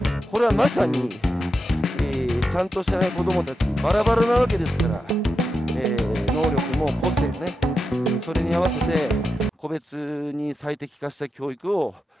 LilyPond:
<<
  \new Staff \with { instrumentName = "Clean electric guitar" } { \time 4/4 \key des \major \tempo 4 = 101 r1 | r1 | e16 r16 gis16 r16 b16 r8 gis16 r8 b16 b16 des'16 r8 b16 | des'16 r8 ces'16 r8 aes16 r8. ces'16 ces'16 r16 aes16 r16 aes16 | }
  \new Staff \with { instrumentName = "Fingered electric bass" } { \clef bass \time 4/4 \key des \major des,16 r8 des16 r16 ces8 r16 f,8 r16 ees,16 r16 des,16 ges,,16 f,,16 | ges,,16 r8 ges,16 r16 fes,8 r16 des,8 r16 ces,16 r16 bes,,16 fes,,16 ges,,16 | e,,16 r8 e,16 r16 dis,8 r16 b,,8 r16 gis,,16 r16 ges,,16 bes,,16 b,,16 | des,16 r8 des16 r16 ces8 r16 f,8 r16 ees,16 r16 des,16 bes,,16 ces,16 | }
  \new DrumStaff \with { instrumentName = "Drums" } \drummode { \time 4/4 <hh bd>16 hh16 hh16 <hh bd>16 sn16 hh16 hh16 hh16 <hh bd>16 sn16 <hho bd>16 <hh bd sn>16 sn16 <hh bd>16 hh16 <hh sn>16 | <hh bd>16 hh16 hh16 <hh bd>16 sn16 hh16 <hh sn>16 hh16 <hh bd>16 <hh sn>16 <hho bd>16 <hh bd sn>16 sn16 <hh bd>16 <hh bd>16 <hh sn>16 | <hh bd>8 hh16 <hh bd>16 sn16 hh16 hh16 hh16 <hh bd>16 <hh sn>16 <hho bd>16 <hh bd sn>16 sn16 <hh bd>16 hh16 <hh sn>16 | <hh bd>16 hh16 hh16 <hh bd>16 sn16 hh16 <hh sn>16 hh16 <hh bd>16 sn16 <hho bd>16 <hh bd sn>16 sn16 <hh bd>16 hh16 <hh sn>16 | }
>>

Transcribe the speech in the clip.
これはまさに、えー、ちゃんとしてない子どもたち、バラバラなわけですから、えー、能力も個性もね、それに合わせて個別に最適化した教育を